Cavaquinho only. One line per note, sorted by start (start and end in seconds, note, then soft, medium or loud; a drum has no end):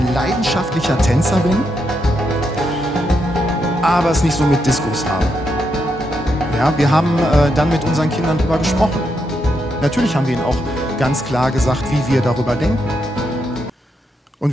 0.05 0.17 G#4 soft
0.05 0.18 C5 soft
0.05 0.17 F#5 soft
0.17 0.30 F#4 medium
0.17 0.31 G#4 medium
0.17 0.30 C5 medium
0.17 0.29 F#5 medium
0.30 0.44 G#4 soft
0.30 0.44 C5 soft
0.30 0.43 F#5 medium
0.44 0.69 E4 medium
0.44 0.70 B4 medium
0.44 0.71 C#5 medium
0.44 0.71 E5 medium
0.70 0.82 E4 medium
0.70 0.83 B4 medium
0.70 0.84 C#5 medium
0.70 0.84 E5 medium
0.83 0.93 E4 medium
0.83 0.93 B4 medium
0.83 0.94 C#5 medium
0.83 0.94 E5 medium
1.12 1.23 B4 soft
1.12 1.24 C#5 soft
1.12 1.24 E5 soft
1.24 1.36 E4 medium
1.24 1.37 B4 medium
1.24 1.37 C#5 medium
1.24 1.35 E5 medium
1.36 1.49 B4 soft
1.36 1.50 C#5 soft
1.36 1.49 E5 soft
1.49 1.62 E4 medium
1.49 1.63 B4 medium
1.49 1.63 C#5 medium
1.49 1.63 E5 medium
1.64 1.87 B4 soft
1.64 1.88 C#5 soft
1.64 1.88 E5 soft
1.88 1.98 E4 medium
1.88 1.98 B4 medium
1.88 1.99 C#5 medium
1.88 1.99 E5 medium
2.16 2.28 B4 soft
2.16 2.29 C#5 soft
2.16 2.28 E5 soft
2.28 2.41 E4 medium
2.28 2.41 B4 medium
2.28 2.41 C#5 medium
2.28 2.40 E5 medium
2.41 2.55 B4 soft
2.41 2.55 C#5 soft
2.41 2.54 E5 soft
2.56 2.80 D4 medium
2.56 2.81 A#4 medium
2.56 2.82 F5 medium
2.56 2.82 G#5 medium
2.82 2.92 D4 medium
2.82 2.93 A#4 medium
2.82 2.94 F5 medium
2.82 2.94 G#5 medium
2.94 3.04 D4 medium
2.94 3.04 A#4 medium
2.94 3.04 F5 medium
2.94 3.04 G#5 medium
3.23 3.34 A#4 soft
3.23 3.35 F5 soft
3.23 3.35 G#5 soft
3.35 3.47 D4 medium
3.35 3.47 A#4 medium
3.35 3.47 F5 medium
3.35 3.46 G#5 medium
3.47 3.61 A#4 soft
3.47 3.60 F5 soft
3.47 3.60 G#5 medium
3.61 3.74 D4 medium
3.61 3.74 A#4 medium
3.61 3.74 F5 medium
3.61 3.74 G#5 medium
3.75 3.99 A#4 soft
3.75 3.99 F5 soft
3.75 4.00 G#5 soft
4.00 4.09 D4 medium
4.00 4.10 A#4 medium
4.00 4.10 F5 medium
4.00 4.10 G#5 medium
4.27 4.39 A#4 soft
4.27 4.40 F5 soft
4.27 4.39 G#5 soft
4.39 4.52 D4 medium
4.39 4.53 A#4 medium
4.39 4.52 F5 medium
4.39 4.51 G#5 medium
4.52 4.67 A#4 soft
4.52 4.66 F5 soft
4.52 4.65 G#5 soft
4.66 4.91 D#4 medium
4.66 4.92 A4 medium
4.66 4.92 C#5 medium
4.66 4.93 F#5 medium
4.92 5.04 D#4 medium
4.92 5.04 A4 medium
4.92 5.05 C#5 medium
4.92 5.05 F#5 medium
5.05 5.15 D#4 medium
5.05 5.15 A4 medium
5.05 5.16 C#5 medium
5.05 5.16 F#5 medium
5.34 5.45 A4 soft
5.34 5.46 C#5 soft
5.34 5.46 F#5 soft
5.45 5.58 D#4 medium
5.45 5.58 A4 medium
5.45 5.58 C#5 medium
5.45 5.56 F#5 medium
5.57 5.72 A4 soft
5.57 5.72 C#5 medium
5.57 5.71 F#5 soft
5.73 5.85 D#4 medium
5.73 5.86 A4 medium
5.73 5.86 C#5 medium
5.73 5.86 F#5 medium
5.87 6.10 A4 soft
5.87 6.10 C#5 soft
5.87 6.10 F#5 soft
6.11 6.21 D#4 medium
6.11 6.21 A4 medium
6.11 6.21 C#5 medium
6.11 6.21 F#5 medium
6.41 6.51 A4 soft
6.41 6.52 C#5 soft
6.41 6.52 F#5 soft
6.52 6.64 D#4 medium
6.52 6.65 A4 medium
6.52 6.65 C#5 medium
6.52 6.63 F#5 medium
6.64 6.78 A4 soft
6.64 6.78 C#5 soft
6.64 6.77 F#5 medium
6.78 7.03 D#4 medium
6.78 7.03 G#4 medium
6.78 7.04 C5 medium
6.78 7.05 D#5 medium
7.04 7.15 D#4 medium
7.04 7.16 G#4 medium
7.04 7.16 C5 medium
7.04 7.16 D#5 medium
7.16 7.27 D#4 medium
7.16 7.27 G#4 medium
7.16 7.27 C5 medium
7.16 7.27 D#5 medium
7.44 7.56 G#4 soft
7.44 7.57 C5 soft
7.44 7.57 D#5 medium
7.56 7.70 D#4 medium
7.56 7.70 G#4 medium
7.56 7.69 C5 medium
7.56 7.67 D#5 medium
7.69 7.84 G#4 soft
7.69 7.83 C5 soft
7.69 7.82 D#5 medium
7.84 7.97 D#4 medium
7.84 7.97 A4 medium
7.84 7.98 B4 medium
7.84 7.97 D#5 medium
7.98 8.22 A4 soft
7.98 8.22 B4 soft
7.98 8.23 D#5 soft
8.22 8.33 D#4 medium
8.22 8.33 A4 medium
8.22 8.33 B4 medium
8.22 8.34 D#5 medium
8.51 8.64 A4 soft
8.51 8.64 B4 soft
8.51 8.63 D#5 soft
8.64 8.77 D#4 medium
8.64 8.77 A4 medium
8.64 8.76 B4 medium
8.64 8.75 D#5 medium
8.76 8.90 A4 soft
8.76 8.90 B4 soft
8.76 8.89 D#5 medium
8.92 9.04 E4 medium
8.92 9.04 G#4 medium
8.92 9.04 B4 medium
8.92 9.04 D#5 medium
9.05 9.17 G#4 soft
9.05 9.17 B4 soft
9.05 9.17 D#5 soft
9.17 muted cavaquinho stroke soft
9.44 9.56 E4 medium
9.44 9.57 G#4 medium
9.44 9.57 B4 medium
9.44 9.56 D#5 medium
9.57 9.69 G#4 soft
9.57 9.70 B4 soft
9.57 9.70 D#5 soft
9.69 9.82 E4 soft
9.69 9.83 G#4 soft
9.69 9.82 B4 soft
9.69 9.81 D#5 medium
9.82 9.96 G#4 soft
9.82 9.96 B4 medium
9.82 9.95 D#5 medium
9.96 10.09 E4 medium
9.96 10.10 B4 medium
9.96 10.10 C#5 medium
9.96 10.09 E5 medium
10.10 10.23 B4 soft
10.10 10.23 C#5 soft
10.10 10.23 E5 soft
10.24 muted cavaquinho stroke soft
10.34 10.62 B4 medium
10.34 10.62 C#5 medium
10.34 10.61 E5 medium
10.63 10.75 B4 soft
10.63 10.76 C#5 soft
10.63 10.76 E5 soft
10.75 10.88 E4 medium
10.75 10.89 B4 medium
10.75 10.88 C#5 medium
10.75 10.87 E5 medium
10.88 11.03 B4 soft
10.88 11.02 C#5 soft
10.88 11.02 E5 soft
11.04 11.16 G#4 medium
11.04 11.16 C#5 medium
11.04 11.16 E5 medium
11.04 11.16 A5 medium
11.18 11.29 C#5 soft
11.18 11.29 E5 soft
11.18 11.29 A5 soft
11.30 muted cavaquinho stroke soft
11.56 11.69 G#4 medium
11.56 11.69 C#5 medium
11.56 11.69 E5 medium
11.56 11.68 A5 medium
11.70 11.80 C#5 soft
11.70 11.81 E5 soft
11.70 11.82 A5 soft
11.81 11.94 G#4 medium
11.81 11.95 C#5 soft
11.81 11.93 E5 medium
11.81 11.92 A5 soft
11.93 12.09 C#5 medium
11.93 12.08 E5 medium
11.93 12.07 A5 medium
12.08 12.21 D#4 medium
12.08 12.22 G#4 medium
12.08 12.22 B4 medium
12.08 12.21 E5 medium
12.22 12.34 G#4 soft
12.22 12.34 B4 soft
12.22 12.34 E5 soft
12.34 muted cavaquinho stroke soft
12.47 12.75 G#4 soft
12.47 12.74 B4 medium
12.47 12.73 E5 medium
12.75 12.86 G#4 soft
12.75 12.87 B4 soft
12.75 12.87 E5 soft
12.86 13.00 D#4 medium
12.86 13.00 G#4 medium
12.86 12.99 B4 medium
12.86 12.98 E5 medium
12.99 13.14 G#4 soft
12.99 13.14 B4 soft
12.99 13.13 E5 soft
13.15 13.28 E4 medium
13.15 13.28 A4 medium
13.15 13.29 B4 medium
13.15 13.28 E5 medium
13.29 13.40 A4 soft
13.29 13.40 B4 soft
13.29 13.40 E5 soft
13.41 muted cavaquinho stroke soft